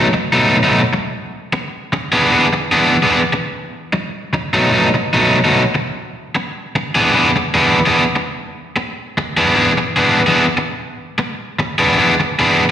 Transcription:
0.13 muted overdriven electric guitar stroke
0.33 B2 F#3 A3 D#4
0.63 B2 F#3 A3 D#4
0.93 muted overdriven electric guitar stroke
1.53 muted overdriven electric guitar stroke
1.93 muted overdriven electric guitar stroke
2.12 E3 B3 D4 G#4
2.30 E3 B3 D4 G#4
2.53 muted overdriven electric guitar stroke
2.72 E3 B3 D4 G#4
3.03 E3 B3 D4 G#4
3.33 muted overdriven electric guitar stroke
3.93 muted overdriven electric guitar stroke
4.33 muted overdriven electric guitar stroke
4.53 B2 F#3 A3 D#4
4.72 B2 F#3 A3 D#4
4.94 muted overdriven electric guitar stroke
5.13 B2 F#3 A3 D#4
5.44 B2 F#3 A3 D#4
5.75 muted overdriven electric guitar stroke
6.35 muted overdriven electric guitar stroke
6.76 muted overdriven electric guitar stroke
6.95 E3 B3 D4 G#4
7.14 E3 B3 D4 G#4
7.36 muted overdriven electric guitar stroke
7.54 E3 B3 D4 G#4
7.86 E3 B3 D4 G#4
8.16 muted overdriven electric guitar stroke
8.76 muted overdriven electric guitar stroke
9.18 muted overdriven electric guitar stroke
9.37 E3 B3 D4 G#4
9.56 E3 B3 D4 G#4
9.78 muted overdriven electric guitar stroke
9.96 E3 B3 D4 G#4
10.26 E3 B3 D4 G#4
10.57 muted overdriven electric guitar stroke
11.18 muted overdriven electric guitar stroke
11.59 muted overdriven electric guitar stroke
11.78 E3 B3 D4 G#4
11.98 E3 B3 D4 G#4
12.20 muted overdriven electric guitar stroke
12.39 E3 B3 D4 G#4

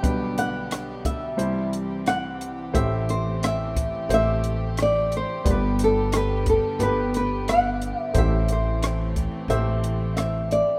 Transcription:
Already playing: G4 G5
0.02 B1 B2 D3 G3 B3 D4 B4, kick, closed hi-hat
0.38 F#5, closed hi-hat
0.71 cross-stick, closed hi-hat
1.05 E5, kick, closed hi-hat
1.37 C2 C3 E3 G3 C4 E4 G4 C5, closed hi-hat
1.73 closed hi-hat
2.06 F#5, cross-stick, closed hi-hat
2.41 closed hi-hat
2.73 A1 A2 A3 C4 G4 C5 E5, kick, closed hi-hat
3.09 C5, closed hi-hat
3.43 E5, cross-stick, closed hi-hat
3.76 kick, closed hi-hat
4.09 A1 A3 G4 C5, closed hi-hat
4.14 E5
4.44 closed hi-hat
4.77 cross-stick, closed hi-hat
4.82 D5
5.12 closed hi-hat
5.17 C5
5.44 G1 G2 D3 G3 B3 G4 D5, kick, closed hi-hat
5.50 B4
5.79 closed hi-hat
5.84 A4
6.12 cross-stick, closed hi-hat
6.17 B4
6.46 A4, kick, closed hi-hat
6.79 G1 B3 G4 B4, closed hi-hat
7.14 B4, closed hi-hat
7.48 F#5, cross-stick, closed hi-hat
7.82 closed hi-hat
8.00 E5
8.14 A1 A2 E3 A3 C4 G4 C5, kick, closed hi-hat
8.18 E5
8.48 C5, closed hi-hat
8.83 cross-stick, closed hi-hat
9.16 kick, closed hi-hat
9.48 A1 A3 G4 C5 E5, closed hi-hat
9.84 closed hi-hat
10.17 E5, cross-stick, closed hi-hat
10.51 D5, closed hi-hat

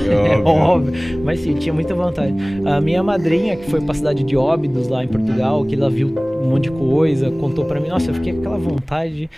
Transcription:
Already playing: E2 G4
0.00 D4
0.36 C5
0.74 E2
1.10 G4
1.48 D4
1.84 C5
2.20 G2
2.58 G4
2.94 F4
3.30 B4
3.67 D3
4.03 G4
4.40 F4
4.75 B4
5.10 A2
5.45 G4
5.81 E4
6.16 C5
6.53 E3
6.90 G4
7.25 E4
7.61 C5
7.96 E2
8.30 G4
8.66 D4

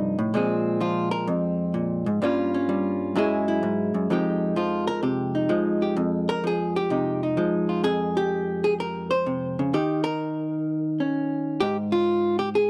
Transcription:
Already playing: G2 C3 F3 A3 D#4
0.19 A2
0.34 A#2 F3 G#3 C4 G#4
0.81 F3 F4
1.11 A#4
1.27 F2
1.74 A#2
2.06 G#2
2.22 G2 G3 A#3 C#4 F4
2.54 C#4
2.69 G3
3.16 F#2 F#3 G#3 E4 G#4
3.48 E4
3.63 G#2
3.94 F#2
4.10 F2 F3 G#3 D#4 G4
4.56 F3 F4
4.88 A#4
5.03 C3 G4
5.35 D#4
5.49 F3 G#3
5.82 G4
5.97 F2
6.29 A#4
6.44 F3 G#4
6.76 G4
6.90 C3 D#4
7.23 D#4
7.37 F3 G#3
7.69 F4
7.84 F2 G#4
8.17 G4
8.64 G#4
8.80 A#4
9.11 C5
9.26 C3
9.59 C#3
9.74 D#3 G4
10.04 A#4
11.00 C#4
11.60 G#2 G4
11.92 F4
12.39 G4
12.55 G#4

